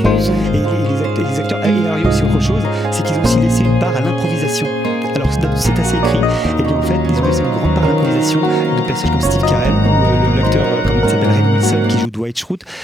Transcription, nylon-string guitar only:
Already playing: C#4 F#4 A#4
0.04 G#3
0.24 F4
0.44 C5
0.65 F4
0.84 C#4
1.04 C5
1.24 F4
1.44 C5
1.64 G#3
1.84 F4
2.05 C5
2.25 F4
2.44 C#4
2.65 C5
2.84 F4
3.05 C5
3.24 A#3
3.44 G#4
3.65 C5
3.84 G#4
4.05 C#4
4.25 C5
4.45 G#4
4.65 C5
4.85 A#3
5.04 G#4
5.24 C5
5.44 G#4
5.64 A#2
5.84 F#4
6.04 D4
6.24 F#4
6.44 D#3
6.64 C#4
6.84 F#3
7.04 C#4
7.24 F#3
7.44 F4
7.64 C#4
7.84 F4
8.05 D#3
8.25 C#4
8.45 F#3
8.65 C#4
8.85 F#3
9.04 F4
9.25 C#4
9.45 F4
9.65 G#2
9.85 A#3
10.05 F#3
10.24 A#3
10.44 F#3
10.64 C#4
10.84 A#3
11.04 C#4
11.24 G#2
11.44 A#3
11.64 F#3
11.84 A#3

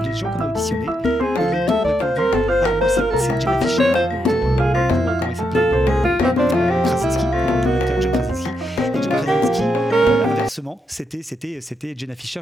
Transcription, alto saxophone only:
1.05 A#4
1.22 G#4
1.38 A4
1.53 C5
1.68 E5
1.84 D5
2.02 C5
2.18 A#4
2.34 A4
2.49 C5
2.66 A#4
2.81 C5
3.00 A#4
3.10 A4
3.21 F4
3.32 E4
3.47 G4
3.65 A#4
3.80 C#5
3.95 C5
4.28 A4
4.60 G#4
4.74 F4
4.91 E4
5.55 A4
5.88 G#4
6.05 F4
6.25 C4
6.39 D4
6.54 F4
6.70 G4
7.04 E4
7.33 F4
7.66 F#4
8.79 C4
8.96 C#4
9.10 F4
9.27 G4
9.59 G#4
9.92 A#4
10.25 G4

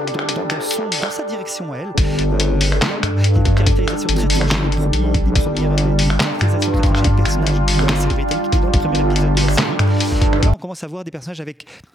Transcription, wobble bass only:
0.07 G1
0.66 F#1
0.92 G1
1.98 G1
3.03 G2
4.09 G1
4.93 A#1
5.36 G1
6.41 G2
7.26 G1
8.74 G1
9.79 G2

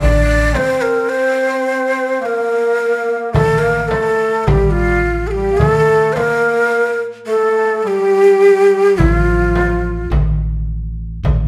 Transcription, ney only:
0.00 D5
0.56 C5
0.82 A#4
1.09 C5
2.22 A#4 C5
3.33 A4
3.59 A#4
3.88 A4
4.44 G4 A4
4.71 F4
5.27 G4 A4
5.57 A4
6.13 C5
6.17 A#4
7.27 A4
7.83 A4
7.87 G4
8.98 E4
9.12 F4

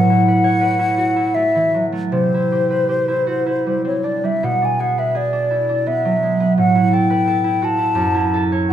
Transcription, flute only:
Already playing: F#5
1.35 E5
2.12 C5
3.86 C#5
4.05 D5
4.25 E5
4.44 F#5
4.65 G#5
4.80 F#5
4.99 E5
5.17 D5
5.87 E5
6.58 F#5
6.94 G5
7.65 A5
8.69 F#5

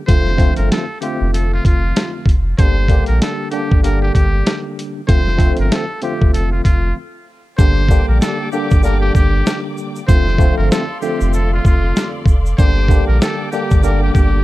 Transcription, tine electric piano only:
0.07 F2 D3 F3 A3 C4 F4
0.37 F2 D3 F3 A3 C4 F4
1.01 F2 D3 F3 A3 C4 F4
2.58 D3 G3 A#3 D4 G4
2.89 D3 G3 A#3 D4 G4
3.52 D3 G3 A#3 D4 G4
3.83 D3 G3 A#3 D4 G4
5.07 F2 D3 F3 A3 C4 F4
5.37 F2 D3 F3 A3 C4 F4
6.02 F2 D3 F3 A3 C4 F4
7.58 D3 G3 A#3 D4 G4
7.89 D3 G3 A#3 D4 G4
8.52 D3 G3 A#3 D4 G4
8.83 D3 G3 A#3 D4 G4
10.07 F2 D3 F3 A3 C4 F4
10.37 F2 D3 F3 A3 C4 F4
11.01 F2 D3 F3 A3 C4 F4
12.58 D3 G3 A#3 D4 G4
12.89 D3 G3 A#3 D4 G4
13.52 D3 G3 A#3 D4 G4
13.83 D3 G3 A#3 D4 G4

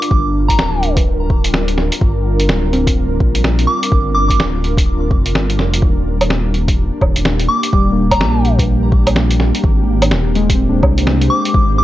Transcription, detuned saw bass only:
0.11 G1
0.59 D1
2.01 G1
2.49 D1
3.20 A#1
3.92 G1
4.40 D1
5.11 F1
5.35 G1
5.59 F1
5.82 D#1
7.01 D#1
7.73 D#1
8.21 A#1
9.64 G#1
10.12 D#1
10.83 C2
11.54 G#1

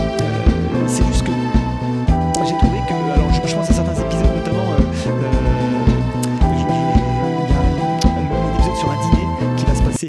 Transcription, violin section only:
Already playing: G4 G5
0.74 A4 A5
2.09 B4 B5
3.98 G4 G5
5.06 A4 A5
6.42 B4 B5
8.32 C5 C6
9.40 A4 A5

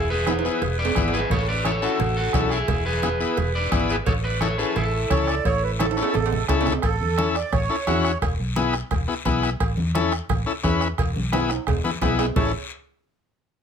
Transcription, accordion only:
5.11 C#5
5.28 D5
5.45 C#5
5.63 B4
5.81 A4
6.84 A4
7.36 D5
7.52 C#5
12.37 C#5

